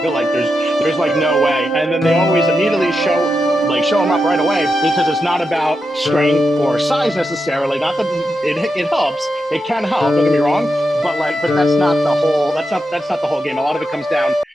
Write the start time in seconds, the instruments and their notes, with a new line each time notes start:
Already playing: guzheng E3, hammered dulcimer C4 E4, dizi E5
0.07 hammered dulcimer D4, dizi D5, erhu D5
0.80 dizi D5
1.06 hammered dulcimer C4, dizi C5, erhu C5
1.13 hammered dulcimer C4
1.20 hammered dulcimer C4
1.29 hammered dulcimer C4
1.35 hammered dulcimer C4
1.42 hammered dulcimer C4
1.48 hammered dulcimer C4
1.58 hammered dulcimer C4
1.66 hammered dulcimer C4
2.02 guzheng E3, dizi E5, erhu E5
2.06 hammered dulcimer E4
2.28 hammered dulcimer D4, erhu D5
2.78 hammered dulcimer C4, dizi C5, erhu C5
3.02 erhu D5, dizi D5
3.06 hammered dulcimer D4
3.14 hammered dulcimer D4
3.20 hammered dulcimer D4
3.25 hammered dulcimer D4
3.34 hammered dulcimer D4
3.42 hammered dulcimer D4
3.55 hammered dulcimer D4
3.62 hammered dulcimer D4
3.76 hammered dulcimer D4, erhu D5, dizi D5
4.00 hammered dulcimer G4, erhu G5, dizi G5
5.55 erhu A4
5.82 erhu C5
6.05 guzheng D3, erhu D5
6.60 erhu D5
7.08 erhu E5
7.59 erhu C5
8.56 erhu D5
8.81 erhu D5
9.05 erhu C5
9.55 erhu A4
9.79 erhu C5
10.00 guzheng D3, erhu D5
10.52 erhu D5
11.02 erhu E5
11.47 guzheng D3, erhu D5
12.50 erhu E5
12.75 erhu C5
13.00 erhu D5
13.50 erhu A4
13.74 erhu C5, dizi E6 G6
13.83 dizi C6 D6
13.87 dizi A5
13.93 erhu E5, dizi E5 G5
14.00 dizi D5, erhu D5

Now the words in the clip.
They're like, "There's there's like no way." And then they always immediately show like show them up right away because it's not about strength or size necessarily. Not that it it helps, it can help. Don't get me wrong, but like, but that's not the whole. That's not that's not the whole game. A lot of it comes down